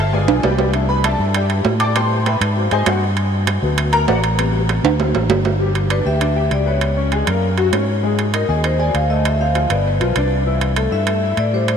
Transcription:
Already playing: fingered electric bass G1, grand piano C4 E4
0.00 grand piano A4 E5 F5 A5
0.12 grand piano G#3 B3 F4 G#4 D5 F5 G#5
0.28 fingered electric bass B1, high timbale
0.43 fingered electric bass C2, grand piano G4 B4 D5 G5, low timbale
0.58 low timbale
0.73 grand piano A3 D4 E4, high timbale
0.89 grand piano B4 B5
1.04 grand piano A4 D5 E5 A5, high timbale, low timbale
1.19 fingered electric bass G2
1.34 grand piano G4 D5 E5 G5, high timbale
1.50 high timbale
1.65 fingered electric bass A2, low timbale
1.80 grand piano D5 G5 A5 D6, high timbale
1.95 grand piano G3 B3 C4 C5 G5 A5 C6, high timbale
2.26 grand piano B4 E5 G5 B5, high timbale, low timbale
2.41 fingered electric bass G#2, high timbale
2.56 grand piano F#3 A#3 C4
2.71 fingered electric bass G#2, grand piano G#4 C5 D#5 G#5, high timbale
2.86 fingered electric bass G2, grand piano F#4 C5 D#5 F#5, high timbale, low timbale
3.17 high timbale
3.47 high timbale, low timbale
3.62 fingered electric bass D2, grand piano F#3 A3 B3
3.78 high timbale
3.93 grand piano A#4 A#5, high timbale
4.08 fingered electric bass A1, grand piano F#4 B4 D5 F#5, low timbale
4.24 high timbale
4.37 grand piano C3 G3 B3, high timbale
4.69 high timbale, low timbale
4.84 fingered electric bass D2, high timbale
4.98 grand piano E3 F#3 C4, low timbale
5.15 fingered electric bass A1, low timbale
5.29 fingered electric bass G1, low timbale
5.45 low timbale
5.60 grand piano G3 G4
5.75 high timbale
5.90 grand piano D4 D5, vibraphone B4, high timbale
6.05 fingered electric bass D2, grand piano G4 G5, vibraphone E5
6.21 grand piano D4 D5, high timbale
6.36 grand piano G4 G5
6.51 fingered electric bass C#2, vibraphone D5, high timbale
6.66 grand piano B3 B4, vibraphone C#5
6.81 high timbale
6.96 grand piano C#4 C#5
7.12 grand piano G#3 G#4, high timbale
7.27 fingered electric bass F#2, grand piano A#3 A#4, high timbale
7.58 grand piano F#3 F#4, high timbale
7.72 fingered electric bass G#2, grand piano C#4 C#5, high timbale, low timbale
8.03 grand piano G#3 G#4
8.19 high timbale
8.33 grand piano D#4 D#5, vibraphone A#4, high timbale
8.49 fingered electric bass D#2, grand piano G#4 G#5, vibraphone D#5
8.64 grand piano D#4 D#5, vibraphone C5, high timbale
8.79 grand piano G#4 G#5, vibraphone D5
8.94 fingered electric bass D2, vibraphone F5, high timbale
9.10 grand piano A3 A4, vibraphone D#5
9.25 vibraphone E5, high timbale
9.41 grand piano C4 C5, vibraphone F5
9.55 grand piano F3 F4, high timbale
9.70 fingered electric bass G1, grand piano B3 B4, vibraphone D5, high timbale
9.88 vibraphone B4
10.00 fingered electric bass B1, grand piano F3 F4, high timbale
10.16 fingered electric bass C2, grand piano D4 D5, high timbale
10.46 grand piano E3 E4
10.61 high timbale
10.76 grand piano A3 A4, vibraphone A4, high timbale
10.92 fingered electric bass G2, grand piano E4 E5, vibraphone E5
11.07 grand piano A3 A4, high timbale
11.23 grand piano E4 E5
11.37 fingered electric bass A2, vibraphone D5, high timbale
11.53 grand piano G3 G4, vibraphone C5
11.68 high timbale

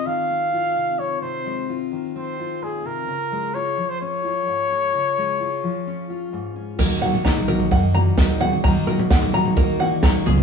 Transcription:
Already playing: steel-string acoustic guitar G#3 F4
0.05 steel-string acoustic guitar D#3, trumpet F5
0.30 steel-string acoustic guitar C4
0.53 steel-string acoustic guitar F4
0.76 steel-string acoustic guitar C3
0.99 steel-string acoustic guitar C4, trumpet C#5
1.22 steel-string acoustic guitar C3, trumpet C5
1.46 steel-string acoustic guitar G#3
1.69 steel-string acoustic guitar F4
1.92 steel-string acoustic guitar D#3
2.16 steel-string acoustic guitar C4, trumpet C5
2.40 steel-string acoustic guitar F4
2.62 steel-string acoustic guitar A#2, trumpet G#4
2.85 steel-string acoustic guitar C3, trumpet A#4
3.08 steel-string acoustic guitar C#3
3.32 steel-string acoustic guitar G#3
3.55 steel-string acoustic guitar F4, trumpet C#5
3.77 steel-string acoustic guitar F3
3.89 trumpet C5
4.01 steel-string acoustic guitar C#4, trumpet C#5
4.25 steel-string acoustic guitar F4
4.47 steel-string acoustic guitar G#2
4.72 steel-string acoustic guitar C#4
4.94 steel-string acoustic guitar C#3
5.18 steel-string acoustic guitar G#3
5.40 steel-string acoustic guitar F4
5.63 steel-string acoustic guitar F3
5.87 steel-string acoustic guitar C#4
6.10 steel-string acoustic guitar F4
6.33 steel-string acoustic guitar G#2
6.56 steel-string acoustic guitar C#4
6.79 upright bass D#2, steel-string acoustic guitar D#3 A#3 D#4 F#4, five-string banjo A#4, kick, floor tom, crash
7.02 steel-string acoustic guitar A#3 D#4 F#4, five-string banjo F#5, floor tom
7.14 floor tom
7.24 upright bass C2, steel-string acoustic guitar D#3 A#3 D#4 F#4, five-string banjo A#5, kick, snare
7.37 floor tom
7.48 steel-string acoustic guitar F#4, five-string banjo A#4, floor tom, mid tom
7.60 floor tom
7.71 upright bass F#2, steel-string acoustic guitar D#3 A#3 D#4 F#4, five-string banjo F#5, kick, floor tom
7.94 steel-string acoustic guitar A#2 A#3 D#4 F#4, five-string banjo A#5, mid tom
8.17 upright bass D#2, steel-string acoustic guitar D#3 A#3 D#4 F#4, five-string banjo A#4, kick, snare, floor tom
8.40 steel-string acoustic guitar A#3 D#4 F#4 G#4, five-string banjo F#5, floor tom, mid tom
8.53 mid tom
8.64 upright bass F#2, steel-string acoustic guitar D#3 A#3 D#4 F#4, five-string banjo A#5, kick, floor tom
8.87 steel-string acoustic guitar A#3 D#4 F#4, five-string banjo A#4, floor tom
8.99 floor tom
9.10 upright bass D#2, steel-string acoustic guitar D#3 A#3 D#4 F#4, five-string banjo F#5, kick, snare
9.22 floor tom
9.34 steel-string acoustic guitar F#4, five-string banjo A#5, floor tom, mid tom
9.45 floor tom
9.57 upright bass D#2, steel-string acoustic guitar D#3 A#3 D#4 F#4, five-string banjo A#4, kick, floor tom
9.80 steel-string acoustic guitar A#2 A#3 D#4 F#4, five-string banjo F#5, mid tom
10.03 upright bass D#3, steel-string acoustic guitar D#3 A#3 D#4 F#4, five-string banjo A#5, kick, snare, floor tom
10.26 upright bass C#2, steel-string acoustic guitar C#3 G#3 C#4 F4, five-string banjo G#4, floor tom, mid tom
10.38 floor tom, mid tom

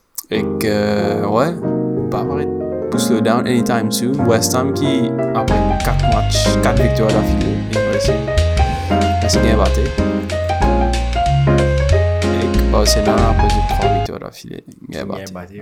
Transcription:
0.34 grand piano F2 D#3 G#3 G4
0.98 grand piano F3 A#3 G#4
1.62 grand piano C3 F#3 A#3 D#4
1.97 grand piano G#4
2.13 grand piano F#4
2.23 grand piano F2 D#3
2.31 grand piano A3 F#4
2.60 grand piano D#5
2.72 grand piano C5
2.82 grand piano A4
2.92 grand piano A#2 G#3 C4 C#4
3.55 grand piano G#3 A#3 C4
4.19 grand piano G2 F3 A#3 C#4
4.52 grand piano A#4
4.63 grand piano G4
4.74 grand piano F4
4.83 grand piano C3 A#3 C#4 E4
5.18 grand piano G4 E5
5.27 grand piano A#4
5.38 grand piano C5 G5
5.48 upright bass F1, grand piano G3 G#3 C4 D#4 D#5 G#5, ride
5.70 grand piano G5
5.80 upright bass F#1, hi-hat pedal, ride
5.99 grand piano F5, ride
6.12 upright bass G#1, ride
6.35 grand piano D#5
6.44 grand piano G3 G#3 C4 D#4 C5, hi-hat pedal, ride
6.64 grand piano C#5, ride
6.75 upright bass C2, grand piano G#4, ride
6.80 grand piano D#5
7.09 grand piano F3 G#3 C4 D#4, hi-hat pedal, ride
7.28 muted upright bass stroke, kick
7.40 upright bass G#1, ride
7.73 grand piano C5, hi-hat pedal, ride
7.93 grand piano C#5, ride
8.04 upright bass C2, grand piano G#4, ride
8.08 grand piano D#5
8.28 grand piano D#5
8.36 upright bass E2, hi-hat pedal, ride
8.57 grand piano G5, kick, ride
8.69 upright bass F2
8.90 grand piano G3 G#3 C4 D#4 F5
9.01 grand piano F5, hi-hat pedal, ride
9.21 grand piano D#5, ride
9.33 upright bass C2, grand piano G3 G#3 C4 D#4 G#4 C5, ride
9.65 hi-hat pedal, ride
9.85 upright bass E2, ride
9.97 upright bass F2, grand piano G3 G#3 C4 D#4, ride
10.29 grand piano D#5, hi-hat pedal, ride
10.49 grand piano G5, ride
10.61 upright bass A#1, grand piano G#3 C4 C#4 F4 C#5 G#5, ride
10.81 grand piano G5
10.93 hi-hat pedal, ride
11.13 grand piano F5, ride
11.26 upright bass C#2, ride
11.47 grand piano G#3 C4 C#4 F4 D#5
11.58 grand piano C5, hi-hat pedal, ride
11.78 grand piano C#5, ride
11.89 upright bass F2, grand piano D#5, ride
11.94 grand piano G#4
12.22 grand piano G#3 C4 C#4 F4, hi-hat pedal, ride
12.41 ride
12.54 upright bass A#1, ride
12.85 grand piano D#5, hi-hat pedal, ride
13.05 grand piano G#3 C4 D#4 G4 D#5 G5, muted upright bass stroke, ride
13.18 upright bass F1, snare, ride
13.29 grand piano G5
13.37 grand piano G#5, kick
13.49 hi-hat pedal, ride
13.69 upright bass E1, grand piano G5, ride
13.81 upright bass G#1, grand piano G#4 F5, ride

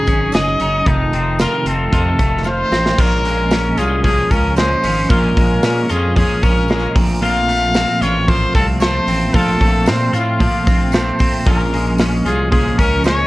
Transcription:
Already playing: clean electric guitar G#2 D#4 G#4, trumpet G#4
0.06 fm bass G#1, clean electric guitar F#3 C#4 D#4, kick, closed hi-hat, tambourine
0.32 fm bass F#1, clean electric guitar G#4, trumpet D#5, snare, closed hi-hat, tambourine
0.60 fm bass F#1, clean electric guitar F#3 C#4 D#4, closed hi-hat, tambourine
0.86 fm bass F1, clean electric guitar F2 C3 D#3 A3 D#4, trumpet D#4, kick, closed hi-hat, tambourine
1.13 fm bass F1, clean electric guitar D#3 A3 C4 D#4, closed hi-hat, tambourine
1.39 clean electric guitar C3 D#3 A3 D#4 F4, trumpet A#4, snare, closed hi-hat, tambourine
1.65 fm bass F1, clean electric guitar D#3 A3 C4 D#4, trumpet A4, closed hi-hat, tambourine
1.92 clean electric guitar F2 C3 D#3 A3 D#4 F4, fm bass F2, kick, closed hi-hat, tambourine
2.19 fm bass F1, clean electric guitar D#3 A3 D#4, kick, closed hi-hat, tambourine
2.44 clean electric guitar F4, trumpet C5, snare, tambourine
2.72 fm bass A1, clean electric guitar C4, snare, tambourine
2.86 snare
2.98 fm bass A#1, clean electric guitar A#2 F3 G#3 C#4 F4, trumpet A#4, kick, crash, tambourine
3.25 clean electric guitar G#3, hi-hat pedal, open hi-hat, tambourine
3.51 clean electric guitar C#4, snare, hi-hat pedal, open hi-hat, tambourine
3.77 fm bass C2, clean electric guitar F3 G#3 C#4 F4, trumpet G#4, hi-hat pedal, open hi-hat, tambourine
4.03 clean electric guitar A#2 F3 G#3 C#4, trumpet G#4, kick, hi-hat pedal, open hi-hat
4.31 fm bass C#2, clean electric guitar F3 G#3 C#4, trumpet A#4, kick, hi-hat pedal, open hi-hat, tambourine
4.56 clean electric guitar A#2 F3 G#3 C#4, trumpet C5, snare, hi-hat pedal, open hi-hat, tambourine
4.83 fm bass G#1, clean electric guitar F3 G#3 C#4, hi-hat pedal, open hi-hat, tambourine
5.09 fm bass A#1, clean electric guitar A#2 F3 G#3 C#4 F4, trumpet A#4, kick, hi-hat pedal, open hi-hat, tambourine
5.37 fm bass A#1, clean electric guitar G#3, kick, hi-hat pedal, open hi-hat
5.63 fm bass A#2, clean electric guitar C#4, snare, hi-hat pedal, open hi-hat, tambourine
5.89 fm bass F2, clean electric guitar F3 G#3 C#4 F4, trumpet G#4, hi-hat pedal, open hi-hat, tambourine
6.16 clean electric guitar A#2 F3 G#3 C#4, trumpet G#4, kick, hi-hat pedal, open hi-hat, tambourine
6.43 fm bass A#1, clean electric guitar F3 G#3 C#4, trumpet A#4, kick, hi-hat pedal, open hi-hat, tambourine
6.68 clean electric guitar A#2 F3 G#3 C#4, snare, hi-hat pedal, open hi-hat, tambourine
6.95 fm bass A#1, clean electric guitar A#2 F3 A3 C4, kick, hi-hat pedal, open hi-hat, tambourine
7.21 clean electric guitar A#2 F3 A3 C4 F4, trumpet F5, hi-hat pedal, open hi-hat, tambourine
7.48 clean electric guitar A3, hi-hat pedal, open hi-hat
7.74 clean electric guitar C4, snare, hi-hat pedal, open hi-hat, tambourine
8.01 fm bass A1, clean electric guitar F3 A3 C4 F4, trumpet C#5, hi-hat pedal, open hi-hat, tambourine
8.28 clean electric guitar A#2 F3 A3 C4, trumpet C5, kick, hi-hat pedal, open hi-hat
8.54 fm bass C2, clean electric guitar F3 A3 C4, trumpet A4, kick, hi-hat pedal, open hi-hat, tambourine
8.80 clean electric guitar A#2 F3 A3, trumpet C5, snare, hi-hat pedal, open hi-hat, tambourine
8.84 clean electric guitar C4
9.07 fm bass A1, clean electric guitar C4, hi-hat pedal, open hi-hat, tambourine
9.34 fm bass A#1, clean electric guitar A#2 F3 A3 C4 F4, trumpet A4, kick, hi-hat pedal, open hi-hat, tambourine
9.61 fm bass A#1, clean electric guitar A3, kick, hi-hat pedal, open hi-hat
9.86 fm bass A#2, clean electric guitar C4, trumpet C5, snare, hi-hat pedal, open hi-hat, tambourine
10.13 fm bass A2, clean electric guitar F3 A3 C4 F4, trumpet F4, hi-hat pedal, open hi-hat, tambourine
10.39 clean electric guitar A#2 F3 A3 C4, kick, hi-hat pedal, open hi-hat, tambourine
10.67 fm bass A#1, clean electric guitar F3 A3 C4, kick, hi-hat pedal, open hi-hat, tambourine
10.92 clean electric guitar A#2 F3 A3 C4, trumpet C5, snare, hi-hat pedal, open hi-hat, tambourine
11.19 clean electric guitar C4, kick, hi-hat pedal, open hi-hat, tambourine
11.45 fm bass A#1, clean electric guitar A#2 F3 G#3 C#4 F4, trumpet A#4, kick, tambourine
11.73 clean electric guitar G#3, hi-hat pedal, open hi-hat
11.98 clean electric guitar C#4, snare, hi-hat pedal, open hi-hat, tambourine
12.25 fm bass C2, clean electric guitar F3 G#3 C#4 F4, trumpet G#4, hi-hat pedal, open hi-hat, tambourine
12.51 clean electric guitar A#2 F3 G#3 C#4, trumpet G#4, kick, hi-hat pedal, open hi-hat, tambourine
12.78 fm bass C#2, clean electric guitar F3 G#3 C#4, trumpet A#4, kick, hi-hat pedal, open hi-hat, tambourine
13.04 clean electric guitar A#2 F3 G#3 C#4, trumpet C#5, snare, hi-hat pedal, open hi-hat, tambourine

